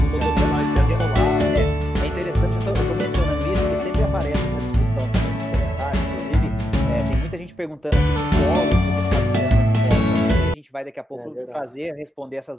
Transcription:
Already playing: fingered electric bass D2, steel-string acoustic guitar D3, violin section A4 D5
0.00 violin section F#4
0.21 steel-string acoustic guitar A5, snare
0.36 steel-string acoustic guitar D3 A3 D4 F#4, kick, snare, hi-hat pedal
0.61 snare
0.69 snare
0.76 fingered electric bass A1, steel-string acoustic guitar A2, kick, snare
1.00 steel-string acoustic guitar F#5, snare
1.15 steel-string acoustic guitar D3 A3 D4 F#4 E5, kick, snare, hi-hat pedal
1.40 steel-string acoustic guitar D5, floor tom
1.54 fingered electric bass D2, steel-string acoustic guitar D3 A4, violin section F#4 A4 D5, kick, snare
1.80 snare
1.95 steel-string acoustic guitar D3 A3 D4 F#4, kick, snare, hi-hat pedal
2.20 snare
2.35 fingered electric bass A1, steel-string acoustic guitar A2, kick, snare
2.60 snare
2.75 steel-string acoustic guitar D3 A3 D4 F#4, kick, snare, hi-hat pedal
3.00 steel-string acoustic guitar B4, snare
3.14 fingered electric bass D2, steel-string acoustic guitar D3 D5, kick, snare
3.40 snare
3.55 steel-string acoustic guitar D3 A3 D4 F#4, kick, snare, hi-hat pedal
3.79 steel-string acoustic guitar D4 F#4, snare
3.94 fingered electric bass C#2, steel-string acoustic guitar F#2, kick, snare
4.20 snare
4.34 fingered electric bass B1, steel-string acoustic guitar B2, kick, snare, hi-hat pedal
4.59 snare
4.73 fingered electric bass A1, steel-string acoustic guitar A2, violin section A3 C#5 E5, kick, snare
4.99 snare
5.14 steel-string acoustic guitar E3 A3 C#4 E4, kick, snare, hi-hat pedal
5.39 snare
5.54 fingered electric bass E1, steel-string acoustic guitar E2, kick, snare
5.78 snare
5.93 steel-string acoustic guitar E3 A3 C#4 E4, kick, snare, hi-hat pedal
6.18 snare
6.33 fingered electric bass B1, steel-string acoustic guitar A2, kick, snare
6.59 snare
6.73 fingered electric bass C#2, steel-string acoustic guitar E3 A3 C#4 E4, kick, snare, hi-hat pedal
6.98 snare
7.05 snare
7.13 kick, crash
7.92 fingered electric bass D2, steel-string acoustic guitar D3 B4, violin section F#4 A4 D5, kick, snare, crash
8.16 steel-string acoustic guitar A4, muted fingered electric bass stroke, snare
8.24 snare
8.32 fingered electric bass E2, steel-string acoustic guitar D3 A3 D4 F#4, kick, snare, hi-hat pedal
8.55 steel-string acoustic guitar D5, muted fingered electric bass stroke, snare
8.65 snare
8.71 fingered electric bass F#2, steel-string acoustic guitar F#2 D5, kick, snare
8.97 snare
9.04 snare
9.11 fingered electric bass G2, steel-string acoustic guitar B2, kick, snare, hi-hat pedal
9.34 steel-string acoustic guitar E5, snare
9.51 steel-string acoustic guitar A2, fingered electric bass A2, violin section A3 C#5 E5, kick, snare
9.75 steel-string acoustic guitar E5, snare
9.84 snare
9.90 fingered electric bass F#2, steel-string acoustic guitar E3 A3 C#4 E4 C#5, kick, snare, hi-hat pedal
10.15 steel-string acoustic guitar C#5, snare
10.23 snare
10.29 fingered electric bass E2, steel-string acoustic guitar B2 B4, kick, snare

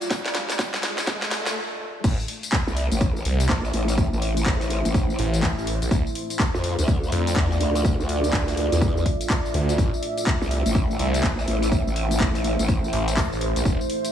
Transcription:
Already playing: ambient pad A3 F4 D5 F5, riser
0.01 closed hi-hat, tambourine
0.10 kick, snare, closed hi-hat, tambourine
0.25 snare, closed hi-hat, tambourine
0.35 snare, open hi-hat
0.49 snare, closed hi-hat, tambourine
0.59 kick, snare, closed hi-hat, tambourine
0.74 snare, open hi-hat, tambourine
0.83 snare, open hi-hat
0.98 snare, closed hi-hat, tambourine
1.07 kick, snare, closed hi-hat, tambourine, swell
1.22 snare, closed hi-hat, tambourine
1.31 snare, open hi-hat
1.46 snare, closed hi-hat, tambourine
2.04 detuned saw bass A1, ambient pad A3 E4 C5 E5, kick, closed hi-hat, crash, tambourine
2.20 tambourine
2.28 open hi-hat
2.43 closed hi-hat, tambourine
2.53 kick, clap, closed hi-hat, tambourine
2.67 wobble bass C2, tambourine
2.77 open hi-hat
2.92 wobble bass A1, closed hi-hat, tambourine
3.01 kick, closed hi-hat, tambourine
3.16 tambourine
3.25 detuned saw bass C2, open hi-hat
3.40 closed hi-hat, tambourine
3.49 wobble bass A#1, kick, clap, closed hi-hat
3.65 tambourine
3.74 wobble bass A1, open hi-hat
3.88 closed hi-hat, tambourine
3.98 kick, closed hi-hat, tambourine
4.13 wobble bass A1, tambourine
4.22 open hi-hat
4.37 closed hi-hat, tambourine
4.46 wobble bass A1, kick, clap, closed hi-hat, tambourine
4.61 open hi-hat, tambourine
4.70 open hi-hat
4.85 wobble bass A1, closed hi-hat, tambourine
4.94 kick, closed hi-hat, tambourine
5.10 tambourine
5.19 detuned saw bass A1, open hi-hat
5.34 closed hi-hat, tambourine
5.43 kick, clap, closed hi-hat, tambourine
5.58 detuned saw bass A1, tambourine
5.67 open hi-hat
5.82 detuned saw bass A#1, closed hi-hat, tambourine
5.91 detuned saw bass D2, ambient pad F4 D5 F5, kick, closed hi-hat, tambourine
6.07 tambourine
6.15 open hi-hat
6.30 closed hi-hat, tambourine
6.39 kick, clap, closed hi-hat
6.54 wobble bass F2, tambourine
6.64 open hi-hat
6.79 wobble bass D2, closed hi-hat, tambourine
6.88 kick, closed hi-hat, tambourine
7.03 tambourine
7.12 detuned saw bass F2, open hi-hat
7.27 closed hi-hat, tambourine
7.36 wobble bass E2, kick, clap, closed hi-hat, tambourine
7.52 tambourine
7.60 wobble bass D2, open hi-hat
7.75 closed hi-hat, tambourine
7.85 ambient pad E5, kick, closed hi-hat, tambourine
7.99 wobble bass D2, tambourine
8.09 open hi-hat
8.24 closed hi-hat, tambourine
8.33 wobble bass D2, kick, clap, closed hi-hat, tambourine
8.48 open hi-hat, tambourine
8.57 open hi-hat
8.72 wobble bass E2, closed hi-hat, tambourine
8.81 kick, closed hi-hat, tambourine
8.97 tambourine
9.06 kick, open hi-hat
9.21 closed hi-hat, tambourine
9.30 kick, clap, closed hi-hat, tambourine
9.46 tambourine
9.54 detuned saw bass D2, open hi-hat
9.69 closed hi-hat, tambourine
9.78 detuned saw bass A1, ambient pad E4 C5, kick, closed hi-hat, tambourine
9.94 tambourine
10.03 open hi-hat
10.18 closed hi-hat, tambourine
10.27 kick, clap, closed hi-hat
10.42 wobble bass C2, tambourine
10.51 open hi-hat
10.66 wobble bass A1, closed hi-hat, tambourine
10.75 kick, closed hi-hat, tambourine
10.91 tambourine
10.99 detuned saw bass C2, open hi-hat
11.14 closed hi-hat, tambourine
11.23 wobble bass A#1, kick, clap, closed hi-hat, tambourine
11.39 tambourine
11.48 wobble bass A1, open hi-hat
11.63 closed hi-hat, tambourine
11.72 kick, closed hi-hat, tambourine
11.87 wobble bass A1, tambourine
11.96 open hi-hat
12.11 closed hi-hat, tambourine
12.20 wobble bass A1, kick, clap, closed hi-hat
12.35 open hi-hat, tambourine
12.44 open hi-hat
12.59 wobble bass A1, closed hi-hat, tambourine
12.69 kick, closed hi-hat, tambourine
12.84 tambourine
12.93 detuned saw bass A1, open hi-hat
13.08 closed hi-hat, tambourine
13.17 kick, clap, closed hi-hat, tambourine
13.32 detuned saw bass A1, tambourine
13.41 open hi-hat
13.56 detuned saw bass A#1, closed hi-hat, tambourine
13.65 detuned saw bass F1, ambient pad A3 F4 F5, kick, closed hi-hat, tambourine
13.81 tambourine
13.90 open hi-hat
14.05 closed hi-hat, tambourine

